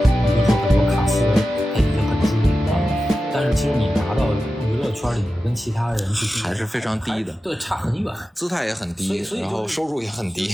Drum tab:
HH |x-x-x-x-x-x-x-x-|x-x-x-x-x-x-x-x-|x-x-x-x-x-x-x-x-|x-x-x-x-x-x-x-x-|
SD |----o-------o---|----o-------o---|----o-------o---|----------------|
T1 |----------------|----------------|----------------|----------------|
T2 |----------------|----------------|----------------|----------------|
FT |----------------|----------------|----------------|----------------|
BD |o-----o---------|o-----o---------|o-----o-------o-|------o---------|

HH |x-x-x-x-x-x-----|
SD |------------o---|
T1 |-------------o--|
T2 |--------------o-|
FT |---------------o|
BD |o-----o---------|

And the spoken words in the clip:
你比如说很多卡斯他已经很知名了，但是其实你拿到娱乐圈里面跟其他人去比，还是非常低的对，差很远。姿态也很低所以，所以然后收入也很低。